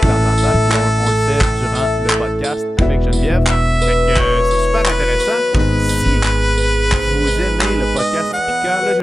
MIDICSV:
0, 0, Header, 1, 6, 480
1, 0, Start_track
1, 0, Key_signature, 4, "major"
1, 0, Tempo, 690449
1, 19, Time_signature, 4, 2, 24, 8
1, 6260, End_track
2, 0, Start_track
2, 0, Title_t, "Harmonica"
2, 0, Program_c, 0, 22
2, 5, Note_on_c, 0, 69, 99
2, 1692, Note_off_c, 0, 69, 0
2, 2437, Note_on_c, 0, 76, 104
2, 2920, Note_on_c, 0, 73, 106
2, 2931, Note_off_c, 0, 76, 0
2, 3395, Note_on_c, 0, 71, 96
2, 3406, Note_off_c, 0, 73, 0
2, 3866, Note_off_c, 0, 71, 0
2, 3884, Note_on_c, 0, 71, 94
2, 5522, Note_off_c, 0, 71, 0
2, 5548, Note_on_c, 0, 75, 93
2, 5766, Note_off_c, 0, 75, 0
2, 5792, Note_on_c, 0, 78, 107
2, 6236, Note_off_c, 0, 78, 0
2, 6260, End_track
3, 0, Start_track
3, 0, Title_t, "Upright piano"
3, 0, Program_c, 1, 0
3, 0, Control_c, 1, 64, 127
3, 13, Note_on_c, 1, 61, 62
3, 22, Note_on_c, 1, 64, 55
3, 27, Control_c, 1, 64, 0
3, 33, Note_on_c, 1, 69, 55
3, 43, Note_on_c, 1, 76, 67
3, 129, Control_c, 1, 64, 127
3, 1908, Note_off_c, 1, 61, 0
3, 1913, Note_off_c, 1, 64, 0
3, 1918, Note_off_c, 1, 69, 0
3, 1923, Note_off_c, 1, 76, 0
3, 1929, Note_on_c, 1, 59, 74
3, 1938, Note_on_c, 1, 64, 70
3, 1947, Note_on_c, 1, 66, 70
3, 1948, Control_c, 1, 64, 0
3, 1958, Note_on_c, 1, 76, 85
3, 2070, Control_c, 1, 64, 127
3, 3825, Note_off_c, 1, 59, 0
3, 3830, Note_off_c, 1, 64, 0
3, 3834, Note_off_c, 1, 66, 0
3, 3839, Note_off_c, 1, 76, 0
3, 3839, Note_on_c, 1, 59, 61
3, 3850, Note_on_c, 1, 63, 53
3, 3857, Note_on_c, 1, 68, 57
3, 3864, Note_on_c, 1, 75, 66
3, 3867, Control_c, 1, 64, 0
3, 3998, Control_c, 1, 64, 127
3, 5739, Note_off_c, 1, 59, 0
3, 5745, Note_off_c, 1, 63, 0
3, 5748, Note_off_c, 1, 68, 0
3, 5752, Note_off_c, 1, 75, 0
3, 5785, Control_c, 1, 64, 0
3, 6260, End_track
4, 0, Start_track
4, 0, Title_t, "Twelve-string acoustic guitar"
4, 0, Program_c, 2, 25
4, 0, Note_on_c, 2, 64, 60
4, 16, Note_on_c, 2, 45, 78
4, 257, Note_off_c, 2, 64, 0
4, 257, Note_on_c, 2, 64, 59
4, 497, Note_on_c, 2, 57, 75
4, 739, Note_on_c, 2, 69, 73
4, 972, Note_off_c, 2, 45, 0
4, 980, Note_on_c, 2, 45, 84
4, 1215, Note_off_c, 2, 64, 0
4, 1217, Note_on_c, 2, 64, 60
4, 1452, Note_off_c, 2, 57, 0
4, 1461, Note_on_c, 2, 57, 70
4, 1690, Note_off_c, 2, 69, 0
4, 1699, Note_on_c, 2, 69, 62
4, 1935, Note_on_c, 2, 40, 84
4, 1939, Note_off_c, 2, 45, 0
4, 1987, Note_off_c, 2, 69, 0
4, 1988, Note_off_c, 2, 57, 0
4, 2173, Note_off_c, 2, 64, 0
4, 2175, Note_on_c, 2, 64, 62
4, 2418, Note_on_c, 2, 54, 72
4, 2653, Note_on_c, 2, 71, 72
4, 2885, Note_off_c, 2, 40, 0
4, 2893, Note_on_c, 2, 40, 80
4, 3131, Note_off_c, 2, 64, 0
4, 3139, Note_on_c, 2, 64, 56
4, 3372, Note_off_c, 2, 54, 0
4, 3380, Note_on_c, 2, 54, 70
4, 3615, Note_off_c, 2, 71, 0
4, 3618, Note_on_c, 2, 71, 60
4, 3853, Note_off_c, 2, 40, 0
4, 3855, Note_on_c, 2, 44, 82
4, 3906, Note_off_c, 2, 64, 0
4, 3907, Note_off_c, 2, 54, 0
4, 4094, Note_on_c, 2, 63, 63
4, 4332, Note_on_c, 2, 56, 68
4, 4569, Note_off_c, 2, 71, 0
4, 4572, Note_on_c, 2, 71, 67
4, 4803, Note_off_c, 2, 44, 0
4, 4812, Note_on_c, 2, 44, 81
4, 5045, Note_off_c, 2, 63, 0
4, 5053, Note_on_c, 2, 63, 62
4, 5284, Note_off_c, 2, 56, 0
4, 5292, Note_on_c, 2, 56, 65
4, 5535, Note_off_c, 2, 71, 0
4, 5538, Note_on_c, 2, 71, 56
4, 5772, Note_off_c, 2, 44, 0
4, 5775, Note_on_c, 2, 40, 74
4, 5822, Note_off_c, 2, 56, 0
4, 5823, Note_off_c, 2, 63, 0
4, 5894, Note_on_c, 2, 59, 53
4, 6015, Note_on_c, 2, 54, 60
4, 6133, Note_off_c, 2, 71, 0
4, 6136, Note_on_c, 2, 71, 52
4, 6247, Note_off_c, 2, 40, 0
4, 6260, Note_off_c, 2, 54, 0
4, 6260, Note_off_c, 2, 59, 0
4, 6260, Note_off_c, 2, 71, 0
4, 6260, End_track
5, 0, Start_track
5, 0, Title_t, "Upright bass"
5, 0, Program_c, 3, 32
5, 16, Note_on_c, 3, 33, 97
5, 350, Note_off_c, 3, 33, 0
5, 374, Note_on_c, 3, 33, 89
5, 1669, Note_off_c, 3, 33, 0
5, 1937, Note_on_c, 3, 28, 90
5, 2270, Note_off_c, 3, 28, 0
5, 2294, Note_on_c, 3, 28, 94
5, 3588, Note_off_c, 3, 28, 0
5, 3853, Note_on_c, 3, 32, 99
5, 4188, Note_off_c, 3, 32, 0
5, 4213, Note_on_c, 3, 32, 84
5, 5506, Note_off_c, 3, 32, 0
5, 6260, End_track
6, 0, Start_track
6, 0, Title_t, "Drums"
6, 18, Note_on_c, 9, 36, 102
6, 88, Note_off_c, 9, 36, 0
6, 262, Note_on_c, 9, 54, 69
6, 331, Note_off_c, 9, 54, 0
6, 499, Note_on_c, 9, 39, 99
6, 569, Note_off_c, 9, 39, 0
6, 739, Note_on_c, 9, 54, 64
6, 809, Note_off_c, 9, 54, 0
6, 981, Note_on_c, 9, 36, 102
6, 981, Note_on_c, 9, 39, 84
6, 1050, Note_off_c, 9, 36, 0
6, 1051, Note_off_c, 9, 39, 0
6, 1217, Note_on_c, 9, 54, 52
6, 1287, Note_off_c, 9, 54, 0
6, 1460, Note_on_c, 9, 39, 102
6, 1529, Note_off_c, 9, 39, 0
6, 1696, Note_on_c, 9, 54, 66
6, 1766, Note_off_c, 9, 54, 0
6, 1938, Note_on_c, 9, 36, 109
6, 2007, Note_off_c, 9, 36, 0
6, 2173, Note_on_c, 9, 54, 73
6, 2243, Note_off_c, 9, 54, 0
6, 2410, Note_on_c, 9, 39, 105
6, 2480, Note_off_c, 9, 39, 0
6, 2653, Note_on_c, 9, 54, 65
6, 2722, Note_off_c, 9, 54, 0
6, 2896, Note_on_c, 9, 39, 86
6, 2897, Note_on_c, 9, 36, 97
6, 2965, Note_off_c, 9, 39, 0
6, 2967, Note_off_c, 9, 36, 0
6, 3135, Note_on_c, 9, 54, 51
6, 3204, Note_off_c, 9, 54, 0
6, 3377, Note_on_c, 9, 39, 103
6, 3446, Note_off_c, 9, 39, 0
6, 3615, Note_on_c, 9, 54, 66
6, 3684, Note_off_c, 9, 54, 0
6, 3856, Note_on_c, 9, 36, 110
6, 3925, Note_off_c, 9, 36, 0
6, 4096, Note_on_c, 9, 54, 70
6, 4166, Note_off_c, 9, 54, 0
6, 4335, Note_on_c, 9, 39, 100
6, 4404, Note_off_c, 9, 39, 0
6, 4572, Note_on_c, 9, 54, 65
6, 4641, Note_off_c, 9, 54, 0
6, 4812, Note_on_c, 9, 39, 88
6, 4814, Note_on_c, 9, 36, 98
6, 4881, Note_off_c, 9, 39, 0
6, 4884, Note_off_c, 9, 36, 0
6, 5054, Note_on_c, 9, 54, 53
6, 5123, Note_off_c, 9, 54, 0
6, 5293, Note_on_c, 9, 39, 99
6, 5363, Note_off_c, 9, 39, 0
6, 5536, Note_on_c, 9, 54, 67
6, 5605, Note_off_c, 9, 54, 0
6, 6260, End_track
0, 0, End_of_file